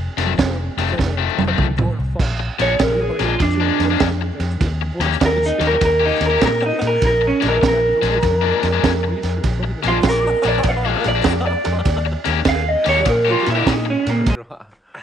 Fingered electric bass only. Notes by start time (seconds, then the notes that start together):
0.18 F1
0.39 F1
0.77 F1
0.98 F1
1.38 F1
1.59 C2
1.99 C2
2.19 A#1
2.60 A#1
2.80 A#1
3.20 A#1
3.40 F2
3.80 F2
4.01 F2
4.40 F2
4.61 D#2
4.99 D#2
5.21 D#2
5.60 D#2
5.81 D#2
6.21 D#2
6.41 A#2
6.82 A#2
7.02 A#1
7.43 A#1
7.63 A#1
8.02 A#1
8.22 F2
8.63 F2
8.84 F2
9.23 F2
9.43 A#1
9.84 A#1
10.04 A#1
10.45 A#1
10.64 A#1
11.06 A#1
11.25 F2
11.66 F2
11.86 D#2
12.26 D#2
12.45 D#2
12.87 D#2
13.06 A#2
13.48 A#2
13.66 A#2
14.07 A#2
14.26 A#1